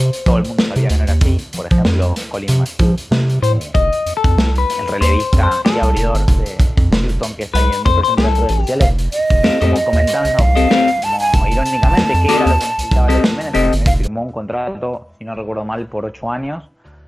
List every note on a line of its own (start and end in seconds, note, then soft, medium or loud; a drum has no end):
0.00 0.10 C3 medium
0.00 0.86 C5 medium
0.13 closed hi-hat medium
0.26 0.42 F3 medium
0.26 kick loud
0.26 closed hi-hat medium
0.44 closed hi-hat medium
0.59 snare loud
0.76 0.88 C3 medium
0.76 closed hi-hat medium
0.89 1.05 D2 medium
0.89 closed hi-hat medium
1.07 1.20 D#2 medium
1.07 closed hi-hat medium
1.21 1.37 F2 loud
1.21 kick loud
1.21 closed hi-hat medium
1.39 closed hi-hat soft
1.53 1.61 F3 soft
1.53 closed hi-hat medium
1.71 1.83 F3 loud
1.71 kick medium
1.71 closed hi-hat soft
1.85 2.13 F2 loud
1.85 snare loud
2.02 closed hi-hat medium
2.16 snare soft
2.16 closed hi-hat medium
2.34 closed hi-hat soft
2.48 2.64 C3 loud
2.48 closed hi-hat medium
2.66 closed hi-hat medium
2.79 2.95 F3 medium
2.79 kick medium
2.79 closed hi-hat medium
2.98 closed hi-hat medium
3.11 3.39 C3 loud
3.11 snare loud
3.30 closed hi-hat medium
3.42 3.58 A2 medium
3.42 3.51 C5 loud
3.42 closed hi-hat medium
3.61 closed hi-hat medium
3.74 3.90 F1 loud
3.74 4.14 D#5 loud
3.74 kick loud
3.74 closed hi-hat medium
3.93 closed hi-hat soft
4.06 4.13 F2 soft
4.06 closed hi-hat medium
4.17 4.56 A4 medium
4.24 4.36 F2 loud
4.24 kick medium
4.24 closed hi-hat soft
4.37 4.65 C2 loud
4.37 snare loud
4.56 5.00 B4 loud
4.56 closed hi-hat medium
4.70 closed hi-hat medium
4.88 closed hi-hat soft
5.01 5.17 D#2 loud
5.01 5.42 C5 medium
5.01 closed hi-hat medium
5.20 closed hi-hat medium
5.33 5.48 F2 loud
5.33 kick medium
5.33 closed hi-hat medium
5.43 5.63 C5 medium
5.51 closed hi-hat medium
5.65 7.19 A4 medium
5.65 snare loud
5.82 5.94 C2 medium
5.82 closed hi-hat medium
5.96 6.12 F1 medium
5.96 closed hi-hat medium
6.14 6.26 G1 loud
6.14 closed hi-hat medium
6.28 6.43 F1 loud
6.28 kick loud
6.28 closed hi-hat medium
6.46 closed hi-hat soft
6.59 6.66 F2 soft
6.59 kick loud
6.59 closed hi-hat medium
6.77 6.89 F2 medium
6.77 kick medium
6.77 closed hi-hat soft
6.91 7.18 F1 loud
6.91 snare loud
7.09 closed hi-hat soft
7.23 closed hi-hat medium
7.41 closed hi-hat soft
7.54 7.70 C2 loud
7.54 7.85 B4 medium
7.54 closed hi-hat medium
7.72 closed hi-hat medium
7.85 8.01 F2 loud
7.85 8.02 C5 loud
7.85 kick medium
7.85 closed hi-hat medium
8.03 8.17 C5 loud
8.03 closed hi-hat medium
8.17 8.45 C2 loud
8.17 8.62 A4 medium
8.17 snare loud
8.35 closed hi-hat medium
8.49 8.65 A1 loud
8.49 closed hi-hat medium
8.62 8.77 G4 medium
8.67 closed hi-hat medium
8.81 9.08 F1 loud
8.81 8.88 F5 medium
8.81 kick loud
8.81 closed hi-hat loud
8.99 closed hi-hat medium
9.12 9.72 D#5 loud
9.12 closed hi-hat medium
9.30 9.42 F1 medium
9.30 kick medium
9.30 closed hi-hat soft
9.43 9.51 F2 soft
9.43 9.58 C4 medium
9.43 9.58 G4 medium
9.43 9.58 A4 medium
9.43 9.58 F5 medium
9.43 snare loud
9.61 9.74 F2 medium
9.61 9.76 C4 medium
9.61 9.76 G4 medium
9.61 9.76 A4 medium
9.61 9.75 D#5 medium
9.61 closed hi-hat medium
9.76 10.42 D#5 medium
9.76 closed hi-hat medium
9.93 10.05 D#2 medium
9.93 closed hi-hat soft
10.07 closed hi-hat medium
10.24 10.30 C2 soft
10.24 closed hi-hat medium
10.39 10.66 C2 medium
10.39 11.05 F5 loud
10.39 kick loud
10.39 closed hi-hat medium
10.55 10.69 C4 medium
10.55 10.69 G4 medium
10.55 10.70 A4 medium
10.55 10.70 D#5 medium
10.55 closed hi-hat medium
10.70 10.88 C4 loud
10.70 10.88 G4 medium
10.70 10.89 A4 medium
10.70 10.89 F5 loud
10.70 snare loud
10.88 closed hi-hat medium
11.02 11.19 A5 loud
11.02 closed hi-hat medium
11.20 11.36 G#5 loud
11.20 closed hi-hat medium
11.34 11.61 F1 loud
11.34 13.55 A5 loud
11.34 kick loud
11.34 closed hi-hat medium
11.51 closed hi-hat medium
11.66 closed hi-hat medium
11.83 11.95 F1 medium
11.83 kick medium
11.83 closed hi-hat soft
11.96 12.04 F2 medium
11.96 snare loud
12.14 12.26 F2 loud
12.14 closed hi-hat soft
12.28 12.50 C4 medium
12.28 12.50 G4 medium
12.28 12.50 A4 loud
12.28 12.50 D#5 loud
12.28 snare soft
12.28 closed hi-hat medium
12.46 12.58 D#2 loud
12.46 closed hi-hat soft
12.61 closed hi-hat medium
12.78 12.83 C2 soft
12.78 closed hi-hat medium
12.91 13.19 C2 loud
12.91 kick loud
12.91 closed hi-hat medium
13.08 13.23 C4 medium
13.08 13.23 G4 medium
13.08 13.23 A4 medium
13.08 13.23 D#5 medium
13.08 closed hi-hat medium
13.24 snare loud
13.41 closed hi-hat medium
13.53 13.70 F1 loud
13.53 13.72 C4 medium
13.53 13.72 G4 medium
13.53 13.72 A4 medium
13.53 13.73 D#5 medium
13.53 closed hi-hat medium
13.73 13.85 G1 medium
13.73 closed hi-hat medium
13.86 14.09 F1 loud
13.86 13.93 F5 loud
13.86 kick loud
13.86 closed hi-hat loud
14.03 closed hi-hat soft